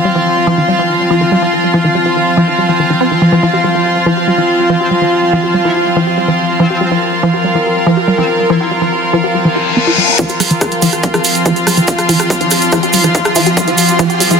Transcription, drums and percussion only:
10.19 kick loud
10.19 closed hi-hat medium
10.19 cabasa soft
10.29 closed hi-hat soft
10.29 cabasa soft
10.40 cross-stick soft
10.40 open hi-hat loud
10.40 cabasa medium
10.50 closed hi-hat medium
10.50 cabasa soft
10.61 kick loud
10.61 cross-stick medium
10.61 closed hi-hat medium
10.61 cabasa medium
10.72 closed hi-hat soft
10.72 cabasa soft
10.82 open hi-hat loud
10.82 cabasa loud
10.93 cross-stick soft
10.93 closed hi-hat medium
10.93 cabasa soft
11.03 kick loud
11.03 closed hi-hat medium
11.03 cabasa soft
11.14 cross-stick medium
11.14 closed hi-hat soft
11.14 cabasa soft
11.24 open hi-hat loud
11.24 cabasa medium
11.35 closed hi-hat medium
11.35 cabasa soft
11.46 kick loud
11.46 cross-stick soft
11.46 closed hi-hat medium
11.46 cabasa soft
11.56 closed hi-hat soft
11.56 cabasa soft
11.67 cross-stick medium
11.67 open hi-hat loud
11.67 cabasa medium
11.77 closed hi-hat medium
11.77 cabasa soft
11.87 kick loud
11.87 closed hi-hat medium
11.87 cabasa medium
11.99 cross-stick soft
11.99 closed hi-hat soft
11.99 cabasa soft
12.09 open hi-hat loud
12.09 cabasa medium
12.19 cross-stick medium
12.19 closed hi-hat medium
12.19 cabasa soft
12.30 kick loud
12.30 closed hi-hat medium
12.30 cabasa soft
12.41 closed hi-hat soft
12.41 cabasa soft
12.51 cross-stick soft
12.51 open hi-hat loud
12.51 cabasa medium
12.61 closed hi-hat medium
12.61 cabasa soft
12.72 kick loud
12.72 cross-stick medium
12.72 closed hi-hat medium
12.72 cabasa medium
12.83 closed hi-hat soft
12.83 cabasa soft
12.93 open hi-hat loud
12.93 cabasa medium
13.04 cross-stick soft
13.04 closed hi-hat medium
13.04 cabasa soft
13.15 kick loud
13.15 closed hi-hat medium
13.15 cabasa medium
13.25 cross-stick medium
13.25 closed hi-hat soft
13.25 cabasa soft
13.35 open hi-hat loud
13.35 cabasa loud
13.46 closed hi-hat medium
13.46 cabasa soft
13.57 kick loud
13.57 closed hi-hat medium
13.57 cabasa medium
13.67 closed hi-hat soft
13.67 cabasa soft
13.78 open hi-hat loud
13.78 cabasa loud
13.89 closed hi-hat medium
13.89 cabasa soft
13.99 kick loud
13.99 closed hi-hat soft
13.99 cabasa medium
14.10 closed hi-hat soft
14.10 cabasa soft
14.20 open hi-hat loud
14.20 cabasa loud
14.31 closed hi-hat medium
14.31 cabasa soft

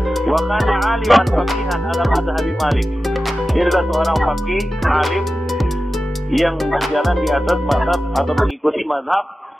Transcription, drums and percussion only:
0.16 closed hi-hat medium
0.38 closed hi-hat medium
0.60 kick loud
0.60 closed hi-hat medium
0.82 closed hi-hat medium
1.05 closed hi-hat medium
1.27 kick loud
1.27 closed hi-hat medium
1.49 clap loud
1.49 closed hi-hat medium
1.71 closed hi-hat medium
1.94 closed hi-hat medium
2.05 kick loud
2.15 closed hi-hat medium
2.38 closed hi-hat medium
2.60 closed hi-hat medium
2.71 kick medium
2.82 closed hi-hat medium
3.05 cross-stick medium
3.05 closed hi-hat medium
3.16 cross-stick loud
3.27 clap loud
3.27 closed hi-hat medium
3.49 kick loud
3.49 closed hi-hat medium
3.71 closed hi-hat medium
3.93 closed hi-hat soft
3.93 open hi-hat medium
4.05 closed hi-hat medium
4.16 kick loud
4.16 closed hi-hat medium
4.38 closed hi-hat medium
4.60 closed hi-hat medium
4.82 kick loud
4.82 closed hi-hat medium
5.05 clap loud
5.05 closed hi-hat medium
5.27 closed hi-hat medium
5.49 closed hi-hat medium
5.60 kick loud
5.71 closed hi-hat medium
5.94 closed hi-hat medium
6.15 closed hi-hat medium
6.38 closed hi-hat medium
6.60 cross-stick medium
6.60 closed hi-hat medium
6.82 clap loud
6.82 closed hi-hat medium
7.05 kick loud
7.05 closed hi-hat medium
7.27 closed hi-hat medium
7.49 closed hi-hat medium
7.71 kick loud
7.71 closed hi-hat medium
7.93 closed hi-hat medium
8.16 closed hi-hat medium
8.38 kick loud
8.38 closed hi-hat medium

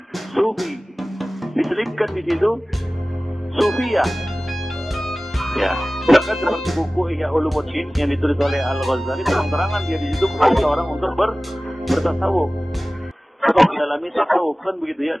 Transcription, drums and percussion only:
0.14 snare medium
0.57 snare medium
0.98 high tom medium
1.20 high tom medium
1.42 mid tom medium
1.64 mid tom medium
1.86 mid tom medium
2.08 floor tom medium
2.30 floor tom medium
2.73 kick medium
2.73 closed hi-hat medium
3.60 closed hi-hat medium
4.04 snare medium
4.04 closed hi-hat medium
4.91 kick medium
4.91 closed hi-hat medium
5.34 kick medium
5.34 closed hi-hat medium
6.21 closed hi-hat soft
6.65 snare medium
6.65 closed hi-hat medium
7.51 kick medium
7.51 closed hi-hat medium
7.95 kick medium
7.95 closed hi-hat medium
8.82 closed hi-hat soft
9.26 snare medium
9.26 closed hi-hat medium
10.13 kick medium
10.13 closed hi-hat soft
10.57 kick medium
10.57 closed hi-hat medium
11.44 closed hi-hat medium
11.87 snare medium
11.87 closed hi-hat medium
12.74 kick medium
12.74 snare soft
12.74 closed hi-hat medium

